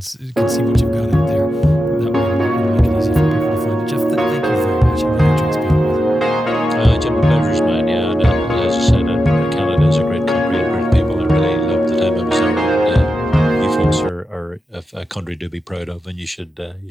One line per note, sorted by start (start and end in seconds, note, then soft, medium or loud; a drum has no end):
0.36 1.09 A#3 medium
0.36 1.10 C#4 medium
0.36 1.10 F4 medium
0.36 1.10 G#4 medium
0.36 5.21 A#4 medium
0.36 1.10 C#5 medium
0.75 low conga medium
1.02 2.40 F5 medium
1.12 2.11 A#3 medium
1.12 2.11 C#4 medium
1.12 2.11 F4 medium
1.12 2.11 G#4 medium
1.12 2.12 C#5 medium
1.12 high conga medium
1.28 3.20 C#6 medium
1.63 high conga medium
2.14 2.32 A#3 loud
2.14 2.32 C#4 medium
2.14 2.32 F4 medium
2.14 2.32 G#4 medium
2.14 2.32 C#5 loud
2.39 3.13 A#3 medium
2.39 3.13 D#4 medium
2.39 5.25 D#4 medium
2.39 3.13 F4 medium
2.39 3.13 F#4 medium
2.39 3.13 C#5 medium
2.79 low conga medium
3.15 4.14 A#3 medium
3.15 4.15 D#4 medium
3.15 4.15 F4 medium
3.15 4.15 F#4 medium
3.15 4.15 C#5 medium
3.15 high conga medium
4.17 4.35 A#3 medium
4.17 4.35 D#4 medium
4.17 4.35 F4 medium
4.17 4.35 F#4 medium
4.17 4.36 C#5 loud
4.42 5.16 A#3 medium
4.42 5.16 D#4 medium
4.42 5.16 F#4 medium
4.42 9.31 G#4 medium
4.42 5.16 G#4 medium
4.42 5.17 C5 medium
4.82 low conga medium
5.04 9.18 D#5 medium
5.19 6.18 A#3 medium
5.19 6.18 D#4 medium
5.19 6.18 F#4 medium
5.19 6.18 G#4 medium
5.19 6.18 C5 medium
5.19 high conga medium
5.35 7.28 A#5 medium
5.35 7.28 C6 medium
5.70 high conga medium
6.21 6.39 A#3 medium
6.21 6.39 D#4 medium
6.21 6.39 F#4 medium
6.21 6.39 G#4 medium
6.21 6.39 C5 loud
6.46 7.20 A#3 medium
6.46 9.31 C#4 medium
6.46 7.20 D#4 medium
6.46 7.20 F4 medium
6.46 7.20 G#4 medium
6.46 7.20 C#5 medium
6.85 low conga medium
7.22 8.21 A#3 medium
7.22 8.21 D#4 medium
7.22 8.21 F4 medium
7.22 8.22 G#4 medium
7.22 8.22 C#5 medium
7.22 high conga medium
7.38 10.53 F5 medium
8.24 8.42 A#3 medium
8.24 8.42 D#4 medium
8.24 8.42 F4 medium
8.24 8.42 G#4 medium
8.24 8.42 C#5 loud
8.24 low conga medium
8.49 9.23 A#3 medium
8.49 9.23 C#4 medium
8.49 9.23 F4 medium
8.49 9.23 G#4 medium
8.49 13.38 A#4 medium
8.49 9.23 C#5 medium
8.88 low conga medium
9.26 10.25 A#3 medium
9.26 10.25 C#4 medium
9.26 10.25 F4 medium
9.26 10.25 G#4 medium
9.26 10.25 C#5 medium
9.26 high conga medium
9.42 11.22 C#6 medium
9.78 high conga medium
10.27 10.46 A#3 medium
10.27 10.46 C#4 medium
10.27 10.46 F4 medium
10.27 10.46 G#4 medium
10.27 10.46 C#5 loud
10.53 11.26 A#3 medium
10.53 11.26 D#4 medium
10.53 13.38 D#4 medium
10.53 11.27 F4 medium
10.53 11.27 F#4 medium
10.53 11.27 C#5 medium
10.92 low conga medium
11.29 12.28 A#3 medium
11.29 12.28 D#4 medium
11.29 12.28 F4 medium
11.29 12.28 F#4 medium
11.29 12.28 C#5 medium
11.29 high conga medium
12.31 12.49 A#3 medium
12.31 12.49 D#4 medium
12.31 12.49 F4 medium
12.31 12.49 F#4 medium
12.31 12.49 C#5 loud
12.56 13.30 A#3 medium
12.56 13.30 D#4 medium
12.56 13.30 F#4 medium
12.56 14.09 G#4 medium
12.56 13.30 G#4 medium
12.56 13.30 C5 medium
12.96 14.09 C6 medium
12.96 low conga medium
13.32 14.09 A#3 medium
13.32 14.09 D#4 medium
13.32 14.09 F#4 medium
13.32 14.09 G#4 medium
13.32 14.09 C5 medium
13.32 high conga medium
13.36 14.09 D#5 medium
13.49 14.09 A#5 medium
13.84 high conga medium